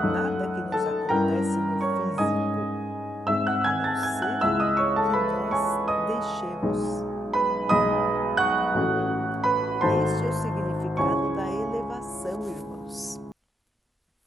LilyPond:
\new Staff \with { instrumentName = "Grand piano" } { \time 6/8 \key cis \minor \tempo 4. = 54 << { <fis'' dis''' fis'''>4 <a' a''>8 <bes' g'' bes''>4 <des'' des'''>8 | <dis'' gis'' dis'''>4. <e'' e'''>16 <fis'' fis'''>16 <gis'' gis'''>16 <a'' a'''>16 <gis'' gis'''>16 <fis'' fis'''>16 | <e'' e'''>16 <dis'' dis'''>16 <cis'' cis'''>16 <a' a''>16 <b' b''>8 <cis'' gis'' cis'''>8 <dis'' dis'''>4 | r4 <b' b''>8 <dis'' b'' dis'''>4 <fis'' cis''' fis'''>8~ |
<fis'' cis''' fis'''>4 <b' b''>8 <bis' a'' bis''>4. | <cis'' gis'' cis'''>4. r4. | } \\ { <fis, a dis' a'>4. <g, des' e'>4. | <gis, cis' dis' gis'>4. <gis, bis dis' gis'>4. | <cis, gis e' gis'>2. | <b,, gis dis' gis'>4. <b,, gis dis' gis'>4. |
<a,, a cis' fis'>4. <gis,, a dis' fis'>4. | <cis, gis cis' e'>2. | } >> }